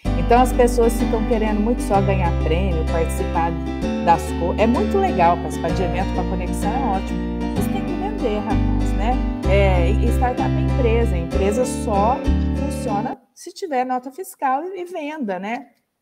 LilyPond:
<<
  \new Staff \with { instrumentName = "Steel-string acoustic guitar" } { \time 6/8 \key c \lydian \tempo 4. = 64 <g, d a b d' g'>8 <a b d' g'>16 <a b d' g'>8 <a b d' g'>16 <g, d a b d' g'>8 <a b d' g'>16 <a b d' g'>8 <a b d' g'>16 | <c g c' e' g'>8 <g c' e' g'>16 <c' e' g'>8 <c' e' g'>16 <c g c' e' g'>8 <g c' e' g'>16 <c' e' g'>8 <c' e' g'>16 | <d a c' fis' a'>8 <a c' fis' a'>16 <c' fis' a'>8 <c' fis' a'>16 <d a c' fis' a'>8 <a c' fis' a'>16 <c' fis' a'>8 <c' fis' a'>16 | <bes, d f bes d' bes'>8 <f bes d' bes'>16 <f bes d' bes'>8 <f bes d' bes'>16 <bes, d f bes d' bes'>8 <f bes d' bes'>16 <f bes d' bes'>8 <f bes d' bes'>16 |
<g, d a b d' g'>8 <a b d' g'>8 <a b d' g'>8 <g, d a b d' g'>8 <a b d' g'>8 <a b d' g'>8 | <c g c' e' g'>8 <c' e' g'>8 <g c' e' g'>8 <c g c' e' g'>8 <g c' e' g'>8 <c' e' g'>8 | <d fis c' d' a'>8 <c' d' a'>8 <fis c' d' a'>8 <d fis c' d' a'>8 <fis c' d' a'>8 <c' d' a'>8 | }
  \new Staff \with { instrumentName = "Upright bass" } { \clef bass \time 6/8 \key c \lydian g,,2. | c,2. | d,2. | bes,,2. |
g,,4. g,,4. | c,4. c,4. | d,4. d,4. | }
>>